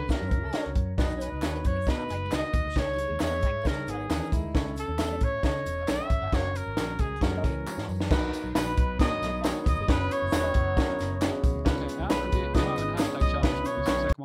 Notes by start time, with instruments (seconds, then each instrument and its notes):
Already playing: trumpet B4
0.09 upright piano C#4 F#4 A#4 E5, trumpet A#4, kick, snare, closed hi-hat
0.21 fingered electric bass F#2
0.31 fingered electric bass F#1, kick, closed hi-hat
0.44 fingered electric bass C#2
0.53 upright piano C#4 F#4 A4 C#5, snare, closed hi-hat
0.60 upright piano A#4
0.66 fingered electric bass C#2
0.75 fingered electric bass F#2, kick, closed hi-hat
0.97 fingered electric bass B1, upright piano D#4 F#4 B4 D5, kick, snare, closed hi-hat, tambourine
1.03 upright piano D#5
1.20 trumpet B4, closed hi-hat, tambourine
1.32 fingered electric bass C#2
1.41 fingered electric bass D#2, upright piano D#4 F#4 B4 C#5, snare, clap, closed hi-hat, tambourine
1.65 fingered electric bass F#2, trumpet C#5, kick, closed hi-hat
1.86 fingered electric bass B2, upright piano D#4 F#4 B4 D#5, kick, snare, closed hi-hat, tambourine
1.90 trumpet B4
2.09 fingered electric bass F#1, closed hi-hat, tambourine
2.31 fingered electric bass C#2, upright piano D#4 F#4 B4 D#5, trumpet D#5, snare, clap, closed hi-hat, tambourine
2.53 fingered electric bass D#2, kick, closed hi-hat, tambourine
2.65 fingered electric bass D2
2.76 fingered electric bass C#2, upright piano D#4 E4 G#4 C#5, trumpet C#5, kick, snare, closed hi-hat, tambourine
2.98 closed hi-hat, tambourine
3.10 fingered electric bass D#2
3.20 fingered electric bass E2, upright piano E4 G#4 D#5 E5, trumpet C#5, snare, clap, closed hi-hat, tambourine
3.43 fingered electric bass G#2, kick, closed hi-hat
3.65 fingered electric bass C#3, upright piano D#4 E4 G#4 C#5, trumpet A#4, kick, snare, closed hi-hat, tambourine
3.87 fingered electric bass G#1, clean electric guitar D#3 B3, trumpet G#4, closed hi-hat, tambourine
4.09 fingered electric bass D#2, clean electric guitar E3 C#4, upright piano D#4 E4 G#4 A#4, snare, clap, closed hi-hat, tambourine
4.32 fingered electric bass D#2, clean electric guitar G#3 E4, kick, closed hi-hat, tambourine
4.43 fingered electric bass D2
4.54 fingered electric bass C#2, upright piano C#4 E4 A4 C#5, kick, snare, closed hi-hat, tambourine
4.76 trumpet A4, closed hi-hat, tambourine
4.88 fingered electric bass D#2
4.98 fingered electric bass E2, upright piano C#4 E4 A4 E5, snare, clap, closed hi-hat, tambourine
5.21 fingered electric bass A2, trumpet C#5, kick, closed hi-hat, tambourine
5.43 fingered electric bass C#3, upright piano C#4 E4 A4 D#5, trumpet C#5, kick, snare, closed hi-hat, tambourine
5.66 fingered electric bass E1, closed hi-hat, tambourine
5.87 fingered electric bass B1, upright piano C#4 E4 A4 C#5, trumpet E5, snare, clap, closed hi-hat, tambourine
6.10 fingered electric bass G#1, kick, closed hi-hat, tambourine
6.21 fingered electric bass G1
6.32 fingered electric bass F#1, horn section A#3 F#4 C#5, upright piano C#4 F#4 A#4 C#5, trumpet C#5, kick, snare, closed hi-hat
6.55 trumpet A#4, closed hi-hat, tambourine
6.66 fingered electric bass G#1
6.77 fingered electric bass A#1, upright piano C#4 F#4 A#4 C#5, snare, clap, closed hi-hat, tambourine
6.99 fingered electric bass C#2, clean electric guitar G#4, trumpet G#4, kick, closed hi-hat, tambourine
7.21 fingered electric bass F#2, clean electric guitar A#3 F#4, upright piano C#4 F#4 A4 C#5, trumpet A#4, kick, snare, closed hi-hat, tambourine
7.28 upright piano A#4
7.44 fingered electric bass C#2, clean electric guitar E3 C#4, kick, snare, closed hi-hat, tambourine
7.66 upright piano C#4 F#4 A#4 C5, muted fingered electric bass stroke, clap, tambourine
7.72 upright piano C#5
7.77 fingered electric bass G#2, snare
7.88 fingered electric bass F#2, tambourine
8.00 snare
8.10 fingered electric bass B1, french horn section F#3 B3 D#4, upright piano D#4 F#4 A#4 B4, kick, snare, crash
8.33 closed hi-hat, tambourine
8.44 fingered electric bass B1
8.55 fingered electric bass A#1, upright piano D#4 F#4 B4, trumpet B4, glockenspiel B5, snare, clap, closed hi-hat, tambourine
8.77 fingered electric bass B1, kick, closed hi-hat
8.99 upright piano D#4 F#4 A#4 C#5, trumpet D#5, glockenspiel D#6, kick, snare, closed hi-hat, tambourine
9.11 muted fingered electric bass stroke
9.22 fingered electric bass B1, snare, closed hi-hat, tambourine
9.44 upright piano D#4 F#4 A#4 C#5, snare, clap, closed hi-hat, tambourine
9.66 fingered electric bass D#2, trumpet D#5, glockenspiel D#6, kick, closed hi-hat, tambourine
9.77 fingered electric bass G1
9.87 fingered electric bass F#1, french horn section C#4 E4, upright piano C#4 E4 F#4 B4, trumpet B4, glockenspiel B5, kick, snare, closed hi-hat, tambourine
10.11 trumpet C#5, glockenspiel C#6, closed hi-hat, tambourine
10.22 fingered electric bass F#1
10.32 fingered electric bass E1, upright piano C#4 E4 F#4 A#4, snare, clap, closed hi-hat, tambourine
10.39 upright piano B4
10.54 fingered electric bass F#1, kick, closed hi-hat
10.76 upright piano C#4 E4 F#4 A#4, kick, snare, closed hi-hat, tambourine
10.89 muted fingered electric bass stroke
10.99 fingered electric bass F#1, snare, closed hi-hat, tambourine
11.21 upright piano C#4 E4 F#4 G#4, snare, clap, closed hi-hat, tambourine
11.43 fingered electric bass A#1, kick, closed hi-hat, tambourine
11.55 fingered electric bass D2
11.65 fingered electric bass C#2, french horn section G#3 F4, upright piano C#4 F4 G#4 B4, kick, snare, closed hi-hat
11.88 closed hi-hat, tambourine
11.99 fingered electric bass C#2
12.09 fingered electric bass B1, upright piano C#4 F4 G#4 B4, trumpet B4, glockenspiel B5, snare, clap, closed hi-hat, tambourine
12.32 fingered electric bass C#2, kick, closed hi-hat, tambourine
12.54 fingered electric bass C#3, upright piano C#4 F4 G#4 B4, trumpet D#5, glockenspiel D#6, kick, snare, closed hi-hat, tambourine
12.76 fingered electric bass G#1, closed hi-hat, tambourine
12.98 upright piano C#4 F4 G#4 C#5, snare, clap, closed hi-hat, tambourine
13.20 fingered electric bass B1, trumpet D#5, glockenspiel D#6, kick, closed hi-hat, tambourine
13.32 fingered electric bass D2
13.42 fingered electric bass C#2, french horn section F#3 E4, upright piano C#4 E4 F#4 B4, trumpet B4, glockenspiel B5, kick, snare, closed hi-hat, tambourine
13.65 trumpet C#5, glockenspiel C#6, closed hi-hat, tambourine
13.77 fingered electric bass C#2
13.86 fingered electric bass B1, upright piano C#4 E4 F#4 B4, snare, clap, closed hi-hat, tambourine
14.09 closed hi-hat